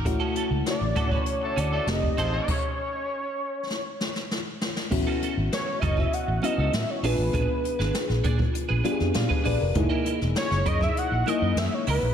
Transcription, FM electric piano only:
0.05 A3 C#4 E4 F#4
0.66 C#3 A3 E4 F#4
1.87 A3 C4 D#4 G4
4.91 B3 C#4 E4 F#4
6.43 B3 C#4 E4 F#4
7.03 B3 D4 F4 G#4
8.84 B3 D4 F4 G4
8.92 G#4
9.15 D5 F5
9.46 B4 D5
9.61 A#4
9.76 G#3 D#4 E4 G#4
9.82 A#3
11.26 A#3 D#4 E4 G#4

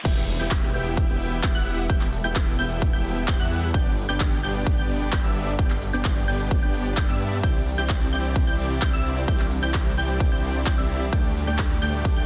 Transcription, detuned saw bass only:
0.05 E1
0.40 E1
0.74 E1
1.09 E1
1.43 E1
1.55 E1
1.90 E1
2.24 E1
2.59 E1
2.93 E1
3.28 E1
3.40 E2
3.74 G1
4.09 G1
4.43 G1
4.78 G1
5.13 G1
5.24 G1
5.59 G1
5.93 G1
6.28 G1
6.63 G1
6.97 G1
7.09 G2
7.43 C2
7.78 C2
8.13 C2
8.47 C2
8.82 C2
8.93 C2
9.28 C2
9.63 C2
9.97 C2
10.32 C2
10.66 C2
10.78 C2
11.13 D2
11.47 D2
11.82 D2
12.17 D2

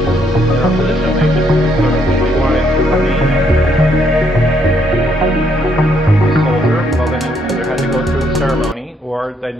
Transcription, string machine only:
Already playing: D#3 A#3 C#4 D#4
6.93 D#3 A#3 C#4 F#4

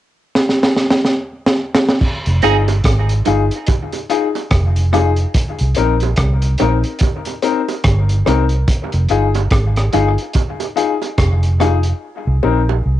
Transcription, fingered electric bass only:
2.27 F1
2.44 G1
2.85 G#1
3.27 G1
4.52 F1
5.61 C2
5.78 A#1
6.18 C2
6.61 A#1
7.85 G1
8.27 C2
8.94 F1
9.11 G1
9.52 G#1
9.94 G1
11.19 F1
12.27 C2
12.44 A#1
12.86 C2

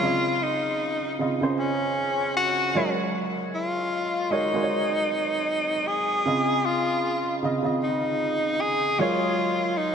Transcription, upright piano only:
0.03 C#3 C4 F4 D#5
1.19 C#3 C4 F4 D#5
1.41 C#3 C#4 F4 C5
2.75 F#3 G#3 A#4 C#5
4.30 G#3 F#4 A#4 C#5
4.54 G#3 F#4 A#4 C5
4.63 C#5
6.26 C#3 C4 F4 D#5
7.43 C#3 C4 F4 D#5
7.63 C#3 C4 F4 D#5
8.99 F#3 G#3 A#4 C#5

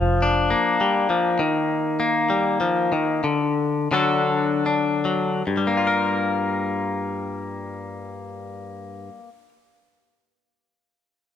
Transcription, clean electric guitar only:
Already playing: F3
0.22 D4
0.50 A#3
0.81 G3
1.10 F3
1.39 D#3
2.00 A#3
2.30 G3
2.61 F3
2.92 D#3
3.24 D3
3.91 D3 F#3 D4 F#4 A4
4.66 D4
5.05 F#3
5.47 G2
5.57 G3
5.67 A#3
5.77 F4
5.87 A#4

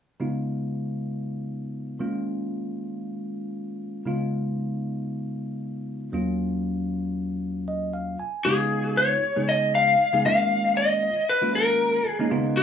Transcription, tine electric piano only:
0.20 C#3 G#3 B3 D#4 F4
1.99 D#3 G#3 A#3 C#4 F4
4.05 C#3 G#3 B3 D#4 F4
6.12 D#2 F#3 A#3 C#4 F4
7.68 D#5
7.94 F5
8.20 G#5
8.45 C#3 G#3 B3 D#4 F4
9.36 C#3 G#3 B3 D#4 G#4
10.13 C#3 G#3 B3 D#4 G#4
10.25 D#3 G#3 A#3 C#4 F4
11.41 D#3 G#3 A#3 C#4 F4
12.19 D#3 G#3 A#3 C#4 D#4
12.30 C#3 G#3 B3 D#4 F4

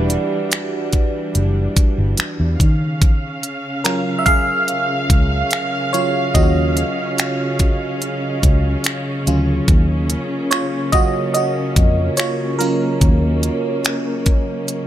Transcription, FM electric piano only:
Already playing: G3 D4 F#4 G4 B4 D5 E5
3.84 F#3 C#4 F4 A#4
4.19 E5
4.26 G#4 F5
5.93 F#3 C#4 F4 C#5
6.34 F#3 C#4 F4 F#4 D#5
9.27 F#3 C#4 F4
10.51 F4 C#5
10.92 F#3 C#4 F4 F#4 D#5
11.34 F#4 D#5
12.17 F4 C#5
12.59 F#3 C#4 F4 A#4

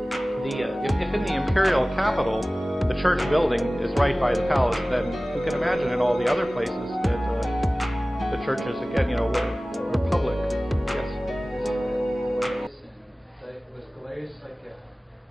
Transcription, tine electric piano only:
Already playing: G#3 B3 D#4 F#4 B4
0.49 G#3 B3 D#4 F#4
0.53 A#4
0.87 F#3 A#3 C#4 E4
0.91 A#4
2.41 F#3 A#3 C#4 E4
2.45 G#4
3.18 F#3 A#3 C#4 E4
3.22 G#4
3.56 F#3 A#3 C#4 E4
3.60 A#4
3.95 F#3 C4 D#4 F4
3.99 A4
5.48 F#3 C4 D#4 F4
5.53 B4
6.64 F#3 C4 D#4 F4
6.68 A4
7.02 G#3 A#3 C#4 E4
7.07 G#4
7.13 A#4
8.56 G#3 A#3 C#4 E4
8.60 C#5
9.72 G#3 A#3 C#4 E4
9.76 A#4
10.10 G#3 B3 D#4 F#4
10.14 A#4
11.64 G#3 B3 D#4 F#4
11.68 G#4

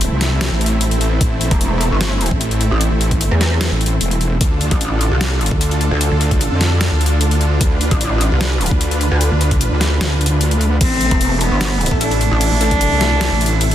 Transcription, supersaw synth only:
Already playing: A3 C4 E4
4.41 D3 D4 F4 A4
7.61 B4
10.81 C3 A3 E4

